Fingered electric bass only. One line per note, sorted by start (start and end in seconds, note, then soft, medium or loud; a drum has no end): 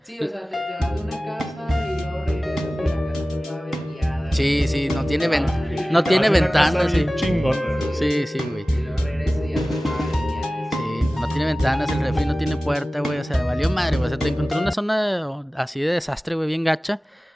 0.82 1.08 D#2 medium
1.70 2.28 D2 medium
2.28 2.57 D#2 medium
2.57 2.83 D2 loud
2.86 3.38 D#2 medium
4.03 4.28 D#2 medium
4.32 4.61 D2 medium
4.61 4.74 D#2 medium
4.90 5.16 D2 medium
5.34 5.48 D2 medium
5.48 5.74 D#2 loud
6.22 muted fingered electric bass stroke soft
6.35 6.61 D2 medium
6.65 6.91 D#2 medium
6.94 7.07 D2 medium
7.23 7.49 A1 medium
7.67 7.82 D2 medium
7.82 8.08 D#2 medium
8.69 8.95 D2 medium
9.13 9.26 D#2 medium
9.27 9.40 D2 medium
9.42 9.55 D#2 medium
9.57 9.69 C2 medium
9.85 9.98 D2 medium
10.00 10.13 D#2 medium
10.14 10.40 D#2 medium
11.01 11.31 D2 medium
11.31 11.57 D#2 medium
11.60 11.73 C2 medium
11.89 12.15 D2 medium
12.18 12.70 D#2 medium
13.34 13.60 D#2 medium
13.64 13.93 D2 medium
13.93 14.06 D#2 medium
14.22 14.47 D2 medium
14.65 14.73 D2 medium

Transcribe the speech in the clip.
Sí, o sea, te, te vas de una casa y luego regresas y la casa está toda verguiada. Sí, güey, sí, no tiene vent- no tiene ventanas, sí. chingona, güey. Sí, sí, güey. Y luego regresas y ya está toda verguiada. Sí, no, no tiene ventanas, el refri no tiene puerta, güey, o sea, valió madre, güey, o sea, te encontró una zona así de desastre, güey, bien gacha,